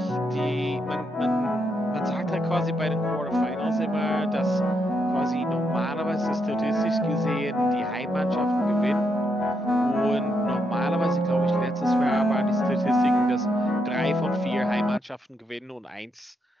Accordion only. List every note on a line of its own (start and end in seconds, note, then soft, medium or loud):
0.08 0.48 B2 medium
0.36 0.47 F#3 medium
0.36 0.48 B3 soft
0.36 0.48 D#4 medium
0.60 1.02 F#2 medium
0.86 0.99 F#3 medium
0.86 1.00 B3 medium
0.86 1.00 D#4 medium
1.13 1.40 E3 medium
1.41 1.54 E3 medium
1.41 1.55 G#3 medium
1.41 1.55 B3 medium
1.70 2.10 B2 medium
1.98 2.09 E3 medium
1.98 2.09 G#3 medium
1.98 2.10 B3 medium
2.23 2.63 A2 medium
2.51 2.63 E3 medium
2.51 2.63 A3 medium
2.51 2.64 C#4 medium
2.77 3.16 A2 medium
3.02 3.15 E3 medium
3.02 3.15 A3 medium
3.02 3.15 C#4 medium
3.26 3.67 F#2 medium
3.53 3.66 F#3 medium
3.53 3.67 A3 medium
3.53 3.68 C#4 medium
3.79 4.19 C#3 medium
4.07 4.19 F#3 medium
4.07 4.20 A3 medium
4.07 4.20 C#4 medium
4.32 4.73 B2 medium
4.58 4.71 D#3 medium
4.58 4.72 F#3 soft
4.58 4.72 B3 medium
4.84 5.26 F#2 medium
5.14 5.26 D#3 medium
5.14 5.27 F#3 soft
5.14 5.27 B3 medium
5.41 5.66 E3 medium
5.67 5.79 E3 medium
5.67 5.80 G#3 soft
5.67 5.80 B3 medium
5.93 6.33 B2 medium
6.22 6.33 E3 medium
6.22 6.34 G#3 medium
6.22 6.34 B3 medium
6.46 6.86 A2 medium
6.72 6.84 E3 medium
6.72 6.84 A3 medium
6.72 6.85 C#4 medium
6.98 7.38 A2 medium
7.24 7.36 E3 medium
7.24 7.37 A3 medium
7.24 7.38 C#4 medium
7.51 7.91 B2 medium
7.78 7.90 D#3 medium
7.78 7.90 F#3 medium
7.78 7.91 B3 medium
8.01 8.43 F#2 medium
8.30 8.43 D#3 medium
8.30 8.44 F#3 medium
8.30 8.43 B3 medium
8.57 8.85 E3 medium
8.86 8.98 E3 medium
8.86 8.98 G#3 soft
8.86 8.99 B3 medium
9.11 9.52 B2 medium
9.39 9.51 E3 medium
9.39 9.51 G#3 medium
9.39 9.52 B3 medium
9.64 10.05 A2 medium
9.92 10.05 E3 medium
9.92 10.05 A3 medium
9.92 10.06 C#4 medium
10.18 10.59 A2 medium
10.46 10.58 E3 medium
10.46 10.58 A3 medium
10.46 10.59 C#4 medium
10.72 11.12 C#3 medium
10.99 11.11 F3 medium
10.99 11.12 G#3 medium
10.99 11.12 C#4 medium
11.26 11.66 G#2 medium
11.52 11.64 F3 medium
11.52 11.65 G#3 medium
11.52 11.65 C#4 medium
11.80 12.19 C#3 medium
12.05 12.17 F#3 medium
12.05 12.18 A3 medium
12.05 12.18 C#4 medium
12.30 12.71 C#3 medium
12.58 12.70 F#3 medium
12.58 12.71 A3 medium
12.58 12.71 C#4 medium
12.83 13.25 B2 medium
13.13 13.25 D#3 medium
13.13 13.25 F#3 medium
13.13 13.25 B3 medium
13.38 13.80 F#2 medium
13.66 13.79 D#3 medium
13.66 13.79 F#3 medium
13.66 13.79 B3 medium
13.92 14.19 E3 medium
14.21 14.34 E3 medium
14.21 14.34 G#3 medium
14.21 14.35 B3 medium
14.49 14.90 B2 medium
14.75 14.88 E3 medium
14.75 14.88 G#3 medium
14.75 14.89 B3 medium